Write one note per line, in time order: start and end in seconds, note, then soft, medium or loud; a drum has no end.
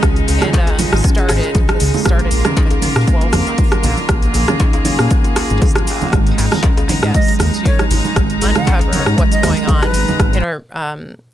0.00 0.22 C#2 loud
0.00 2.02 C#3 medium
0.00 2.02 G#3 medium
0.00 0.10 C#4 medium
0.00 2.02 D#4 medium
0.00 kick loud
0.00 cross-stick medium
0.00 closed hi-hat medium
0.00 cabasa medium
0.16 closed hi-hat soft
0.16 cabasa soft
0.28 0.39 C#2 medium
0.28 open hi-hat medium
0.28 djembe tone medium
0.28 cabasa loud
0.41 0.48 F4 loud
0.41 cross-stick medium
0.41 closed hi-hat soft
0.41 mid tom medium
0.41 muted conga soft
0.41 low conga loud
0.41 cabasa soft
0.53 0.61 F4 medium
0.53 kick loud
0.53 closed hi-hat medium
0.53 djembe slap loud
0.53 cabasa medium
0.67 closed hi-hat soft
0.67 djembe tone medium
0.67 cabasa soft
0.79 0.92 F4 loud
0.79 mid tom medium
0.79 open hi-hat medium
0.79 high conga medium
0.79 low conga medium
0.79 cabasa medium
0.93 1.02 G#1 medium
0.93 cross-stick medium
0.93 cabasa soft
1.04 1.17 C#4 loud
1.04 kick loud
1.04 closed hi-hat medium
1.04 high conga medium
1.04 cabasa medium
1.17 1.25 G#4 medium
1.17 closed hi-hat soft
1.17 muted conga soft
1.17 cabasa soft
1.29 1.40 G#1 loud
1.29 cross-stick medium
1.29 open hi-hat medium
1.29 djembe slap medium
1.29 cabasa loud
1.43 closed hi-hat soft
1.43 cabasa soft
1.55 kick loud
1.55 closed hi-hat medium
1.55 mid tom medium
1.55 muted conga soft
1.55 djembe tone loud
1.55 cabasa medium
1.68 1.75 G#4 medium
1.68 cross-stick loud
1.68 closed hi-hat soft
1.68 high conga medium
1.68 cabasa soft
1.80 1.91 C#2 medium
1.80 open hi-hat medium
1.80 cabasa loud
1.94 2.05 G#3 medium
1.94 muted conga soft
1.94 high conga medium
1.94 low conga loud
1.94 cabasa soft
2.06 2.26 A#1 loud
2.06 6.09 A#3 medium
2.06 2.14 A#3 medium
2.06 6.09 F4 medium
2.06 4.07 A#4 medium
2.06 kick loud
2.06 cross-stick medium
2.06 closed hi-hat medium
2.06 cabasa medium
2.19 closed hi-hat soft
2.19 cabasa soft
2.31 2.42 A#1 medium
2.31 open hi-hat medium
2.31 cabasa loud
2.45 2.52 C#4 loud
2.45 cross-stick medium
2.45 closed hi-hat soft
2.45 mid tom medium
2.45 muted conga soft
2.45 low conga medium
2.45 cabasa soft
2.57 2.64 D#4 medium
2.57 kick loud
2.57 closed hi-hat medium
2.57 djembe slap loud
2.57 cabasa medium
2.71 closed hi-hat soft
2.71 djembe tone medium
2.71 cabasa soft
2.82 2.95 C#4 loud
2.82 mid tom medium
2.82 open hi-hat medium
2.82 muted conga soft
2.82 high conga medium
2.82 low conga medium
2.82 cabasa loud
2.96 3.05 A#2 medium
2.96 cross-stick medium
2.96 cabasa soft
3.07 3.21 A#3 loud
3.07 kick loud
3.07 closed hi-hat medium
3.07 cabasa medium
3.21 3.28 F4 medium
3.21 closed hi-hat soft
3.21 muted conga medium
3.21 cabasa soft
3.32 3.43 F2 loud
3.32 cross-stick medium
3.32 open hi-hat medium
3.32 djembe tone medium
3.32 high conga medium
3.32 low conga loud
3.32 cabasa loud
3.47 closed hi-hat soft
3.47 cabasa soft
3.58 kick loud
3.58 closed hi-hat medium
3.58 muted conga soft
3.58 cabasa medium
3.72 3.79 F4 medium
3.72 cross-stick medium
3.72 closed hi-hat soft
3.72 high conga loud
3.72 cabasa soft
3.83 3.94 A#1 medium
3.83 open hi-hat medium
3.83 low conga loud
3.83 cabasa loud
3.97 4.08 F3 medium
3.97 muted conga soft
3.97 high conga medium
3.97 cabasa soft
4.09 4.29 A#1 loud
4.09 4.17 A#3 medium
4.09 6.11 G#4 medium
4.09 kick loud
4.09 cross-stick medium
4.09 closed hi-hat medium
4.09 cabasa medium
4.22 closed hi-hat soft
4.22 cabasa soft
4.34 4.45 A#1 medium
4.34 open hi-hat medium
4.34 djembe tone medium
4.34 cabasa loud
4.47 4.55 C#4 loud
4.47 cross-stick medium
4.47 closed hi-hat soft
4.47 mid tom loud
4.47 muted conga soft
4.47 low conga medium
4.47 cabasa soft
4.60 4.68 D#4 medium
4.60 kick loud
4.60 closed hi-hat medium
4.60 djembe slap loud
4.60 cabasa medium
4.73 closed hi-hat soft
4.73 djembe tone loud
4.73 cabasa soft
4.85 4.99 C#4 loud
4.85 mid tom medium
4.85 open hi-hat medium
4.85 high conga loud
4.85 low conga medium
4.85 cabasa medium
4.99 5.08 A#2 medium
4.99 cross-stick medium
4.99 cabasa soft
5.11 5.24 A#3 loud
5.11 kick loud
5.11 closed hi-hat medium
5.11 high conga medium
5.11 cabasa medium
5.24 5.31 F4 medium
5.24 closed hi-hat soft
5.24 muted conga soft
5.24 cabasa soft
5.36 cross-stick medium
5.36 open hi-hat medium
5.36 djembe slap medium
5.36 cabasa loud
5.50 5.59 G#1 medium
5.50 closed hi-hat soft
5.50 cabasa soft
5.61 kick loud
5.61 closed hi-hat medium
5.61 mid tom medium
5.61 muted conga soft
5.61 djembe tone loud
5.61 cabasa medium
5.75 5.82 F4 medium
5.75 cross-stick medium
5.75 closed hi-hat soft
5.75 high conga medium
5.75 cabasa soft
5.87 open hi-hat medium
5.87 cabasa loud
6.01 6.11 F3 medium
6.01 muted conga medium
6.01 high conga medium
6.01 low conga loud
6.01 cabasa soft
6.12 6.32 G#1 loud
6.12 6.20 G#3 medium
6.12 10.44 G#3 medium
6.12 10.16 D#4 medium
6.12 10.44 A#5 medium
6.12 kick loud
6.12 cross-stick medium
6.12 closed hi-hat medium
6.12 cabasa medium
6.27 closed hi-hat soft
6.27 cabasa soft
6.38 6.49 G#1 medium
6.38 open hi-hat medium
6.38 cabasa medium
6.51 6.58 B3 loud
6.51 cross-stick medium
6.51 closed hi-hat soft
6.51 mid tom loud
6.51 muted conga soft
6.51 low conga medium
6.51 cabasa soft
6.63 6.71 C#4 medium
6.63 kick loud
6.63 closed hi-hat medium
6.63 djembe slap loud
6.63 cabasa medium
6.77 closed hi-hat soft
6.77 djembe tone loud
6.77 cabasa soft
6.89 7.02 B3 loud
6.89 mid tom medium
6.89 open hi-hat medium
6.89 muted conga soft
6.89 high conga medium
6.89 low conga medium
6.89 cabasa medium
7.03 7.11 G#2 medium
7.03 cross-stick medium
7.03 cabasa soft
7.14 7.28 G#3 loud
7.14 7.33 D#5 medium
7.14 kick loud
7.14 closed hi-hat medium
7.14 cabasa medium
7.28 7.39 F#3 medium
7.28 closed hi-hat soft
7.28 muted conga soft
7.28 cabasa soft
7.39 7.50 D#2 loud
7.39 cross-stick medium
7.39 open hi-hat medium
7.39 djembe tone medium
7.39 high conga medium
7.39 low conga medium
7.39 cabasa medium
7.54 closed hi-hat soft
7.54 cabasa soft
7.65 7.84 C#5 medium
7.65 kick loud
7.65 closed hi-hat medium
7.65 muted conga soft
7.65 cabasa medium
7.79 7.85 D#4 medium
7.79 cross-stick medium
7.79 closed hi-hat soft
7.79 high conga medium
7.79 cabasa soft
7.90 8.01 G#1 medium
7.90 open hi-hat medium
7.90 low conga loud
7.90 cabasa medium
8.04 8.15 D#3 medium
8.04 muted conga soft
8.04 high conga medium
8.04 cabasa soft
8.16 8.36 G#1 loud
8.16 8.24 G#3 medium
8.16 kick loud
8.16 cross-stick medium
8.16 closed hi-hat medium
8.16 cabasa soft
8.30 closed hi-hat soft
8.30 cabasa soft
8.41 8.52 G#1 medium
8.41 open hi-hat medium
8.41 djembe tone medium
8.41 cabasa medium
8.55 8.62 B3 loud
8.55 8.73 F#5 medium
8.55 cross-stick medium
8.55 closed hi-hat soft
8.55 mid tom loud
8.55 muted conga medium
8.55 low conga medium
8.55 cabasa soft
8.67 8.74 C#4 medium
8.67 kick loud
8.67 closed hi-hat medium
8.67 djembe slap loud
8.67 cabasa medium
8.79 closed hi-hat soft
8.79 djembe tone medium
8.79 cabasa soft
8.92 9.06 B3 loud
8.92 9.11 C#5 medium
8.92 mid tom medium
8.92 open hi-hat medium
8.92 high conga medium
8.92 low conga medium
8.92 cabasa medium
9.06 9.15 G#2 medium
9.06 cross-stick medium
9.06 cabasa soft
9.18 9.31 G#3 loud
9.18 kick loud
9.18 closed hi-hat medium
9.18 high conga medium
9.18 cabasa medium
9.32 9.42 F#3 medium
9.32 9.49 D#5 loud
9.32 closed hi-hat soft
9.32 muted conga medium
9.32 cabasa soft
9.43 9.54 D#2 loud
9.43 cross-stick medium
9.43 open hi-hat medium
9.43 djembe slap medium
9.43 cabasa medium
9.57 closed hi-hat soft
9.57 cabasa soft
9.68 kick loud
9.68 closed hi-hat medium
9.68 mid tom medium
9.68 muted conga soft
9.68 djembe tone medium
9.68 cabasa medium
9.82 9.89 D#4 medium
9.82 10.33 B4 medium
9.82 cross-stick medium
9.82 closed hi-hat soft
9.82 high conga medium
9.82 cabasa soft
9.94 10.04 G#1 medium
9.94 open hi-hat medium
9.94 cabasa medium
10.08 10.18 D#3 medium
10.08 muted conga medium
10.08 high conga medium
10.08 low conga loud
10.08 cabasa soft
10.19 10.39 G#1 loud
10.19 10.27 G#3 medium
10.19 10.44 F4 medium
10.19 kick loud
10.19 cross-stick medium
10.19 closed hi-hat medium
10.19 cabasa soft
10.33 closed hi-hat soft
10.33 cabasa soft